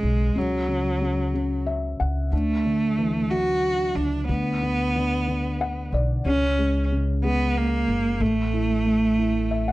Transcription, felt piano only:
0.00 0.36 C#3 medium
0.36 0.66 C#3 medium
0.68 0.99 C#3 soft
1.01 1.32 C#3 soft
1.34 2.29 C#3 soft
1.66 1.97 E5 soft
2.00 2.30 F#5 soft
2.33 4.25 D4 soft
2.66 3.92 D3 soft
2.98 4.25 E3 soft
3.31 4.26 F#3 soft
4.29 4.61 D3 soft
4.63 4.94 D3 soft
4.96 5.26 D3 soft
5.28 6.22 D3 soft
5.61 5.91 F#5 medium
5.94 6.23 D5 medium
6.26 6.91 C#3 medium
6.59 7.23 G#3 soft
6.92 8.18 C#3 soft
7.24 8.19 G#3 soft
8.21 8.84 A3 medium
8.53 9.17 E4 soft
8.86 9.72 A3 soft
9.18 9.72 E4 soft
9.51 9.66 E5 soft
9.68 9.72 F#5 medium

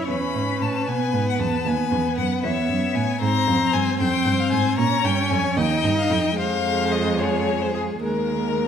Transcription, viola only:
0.09 0.90 C#4 soft
0.89 1.66 B3 soft
1.66 3.19 B3 soft
3.22 3.99 C4 medium
4.00 4.79 C4 medium
4.78 5.60 C#4 medium
5.58 6.36 D#4 medium
6.37 7.99 G#3 medium
8.03 8.67 G#3 soft

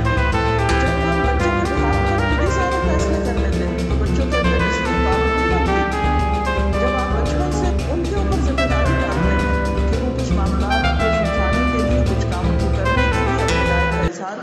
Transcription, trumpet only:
0.06 0.19 C5 medium
0.18 0.32 B4 loud
0.34 0.60 A4 loud
0.59 1.39 G4 loud
1.40 1.67 F4 medium
1.65 2.21 G4 medium
2.19 2.41 A#4 medium
2.39 2.49 D5 medium
2.47 3.00 C5 medium
4.32 4.44 D5 medium
4.44 4.58 C5 loud
4.60 4.88 B4 medium
4.86 5.66 A4 loud
5.68 5.92 G4 medium
5.93 6.42 G#4 medium
6.46 6.58 C5 medium
6.74 7.23 D5 medium
8.58 8.65 E5 medium
8.70 8.87 D5 medium
8.85 9.10 C5 medium
9.10 9.87 B4 medium
10.71 10.83 G5 loud
10.84 10.90 F5 loud
10.99 11.25 E5 medium
11.24 12.05 D5 medium
12.85 12.96 C5 medium
12.97 13.13 B4 loud
13.12 13.28 A4 medium
13.27 13.40 G4 medium
13.38 13.52 A4 medium
13.51 13.91 B4 loud
13.92 14.08 A4 medium

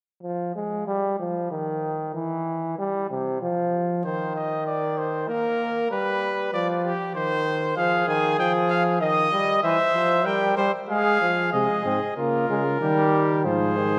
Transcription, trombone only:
0.23 0.53 F3 medium
0.55 0.87 G#3 medium
0.88 1.19 G3 medium
1.20 1.51 F3 medium
1.51 2.14 D#3 medium
2.14 2.77 E3 medium
2.78 3.10 G3 medium
3.10 3.41 C3 medium
3.42 4.04 F3 medium
4.05 5.30 D#3 medium
5.29 5.90 A#3 medium
5.91 6.52 G3 medium
6.53 6.93 F3 medium
7.15 7.73 D#3 medium
7.77 8.07 F3 medium
8.08 8.38 D#3 medium
8.39 9.02 F3 medium
9.00 9.31 D#3 medium
9.32 9.63 G3 medium
9.63 9.77 E3 medium
9.94 10.27 F3 medium
10.26 10.57 G3 medium
10.57 10.72 G3 medium
10.89 11.21 G#3 medium
11.21 11.53 F3 medium
11.54 11.83 G#3 medium
11.85 12.00 C4 medium
12.17 12.49 A#3 medium
12.49 12.64 G#3 medium
12.81 13.47 G3 medium
13.45 13.79 F3 medium
13.77 13.99 D#3 medium

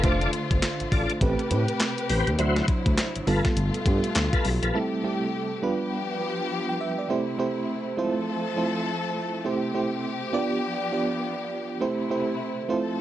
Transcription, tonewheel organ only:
0.04 0.31 F4 medium
0.04 0.31 A4 medium
0.04 0.31 D5 medium
0.92 1.12 F4 medium
0.92 1.13 A4 medium
0.92 1.13 D5 medium
2.09 2.30 C4 medium
2.09 2.30 G4 medium
2.09 2.30 B4 medium
2.39 2.66 E4 medium
2.39 2.67 F#4 medium
2.39 2.67 C5 medium
3.27 3.48 F4 medium
3.27 3.48 A4 medium
3.27 3.48 B4 medium
4.33 4.49 F4 medium
4.33 4.49 A4 medium
4.33 4.49 B4 medium
4.62 4.78 F4 medium
4.62 4.79 A4 medium
4.62 4.79 B4 medium

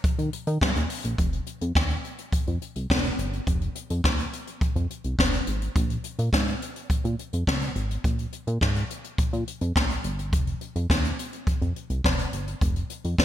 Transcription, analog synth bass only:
0.19 0.30 D#3 medium
0.47 0.58 D#3 loud
0.61 0.72 G2 medium
0.76 0.87 D#2 medium
1.04 1.15 A#1 loud
1.18 1.41 F1 loud
1.61 1.72 F2 loud
1.75 1.98 D#2 medium
2.33 2.38 F2 soft
2.47 2.58 F2 medium
2.76 2.87 C2 medium
2.90 3.12 F1 medium
3.19 3.41 G1 medium
3.47 3.69 F1 loud
3.90 4.01 F2 loud
4.04 4.26 D#2 medium
4.61 4.67 F2 soft
4.76 4.87 F2 medium
5.04 5.15 C2 medium
5.19 5.41 F1 loud
5.47 5.69 G#1 medium
5.76 5.98 A#1 loud
6.19 6.30 A#2 loud
6.33 6.55 G#2 medium
6.90 6.96 A#2 medium
7.04 7.15 A#2 medium
7.33 7.44 F2 medium
7.47 7.69 C#2 loud
7.76 7.98 G#1 medium
8.04 8.26 A#1 loud
8.47 8.58 A#2 loud
8.61 8.83 G#2 medium
9.18 9.24 A#2 soft
9.33 9.44 A#2 loud
9.61 9.72 F2 medium
9.76 9.98 A#1 loud
10.04 10.34 G1 medium
10.33 10.55 F1 loud
10.76 10.87 F2 medium
10.90 11.12 D#2 medium
11.47 11.53 F2 soft
11.62 11.73 F2 medium
11.90 12.01 C2 medium
12.04 12.26 F1 loud
12.33 12.55 G1 medium
12.61 12.84 F1 loud
13.05 13.15 F2 loud
13.19 13.25 D#2 medium

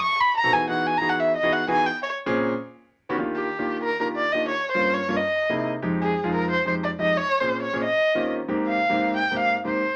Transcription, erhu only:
0.03 0.22 C#6 loud
0.21 0.37 B5 loud
0.37 0.55 A#5 loud
0.53 0.69 G#5 loud
0.70 0.88 F#5 medium
0.87 0.99 G#5 medium
0.98 1.11 A#5 loud
1.09 1.21 F#5 medium
1.20 1.36 E5 medium
1.37 1.54 D#5 loud
1.53 1.69 F#5 medium
1.70 1.87 G#5 loud
1.86 2.02 G5 medium
2.03 2.12 C#5 medium
3.35 3.81 G4 medium
3.84 3.99 A#4 medium
4.01 4.08 A#4 medium
4.16 4.34 D5 medium
4.32 4.48 D#5 medium
4.48 4.70 C#5 medium
4.72 4.95 C5 medium
4.94 5.18 C#5 medium
5.17 5.66 D#5 medium
6.02 6.31 G#4 medium
6.35 6.49 A#4 medium
6.51 6.65 C5 medium
6.67 6.74 C5 medium
6.84 6.91 D5 medium
7.00 7.19 D#5 medium
7.17 7.42 C#5 loud
7.40 7.61 C5 medium
7.62 7.82 C#5 medium
7.84 8.29 D#5 medium
8.67 9.12 F5 medium
9.16 9.36 G5 medium
9.39 9.58 F5 medium
9.66 9.96 C5 medium

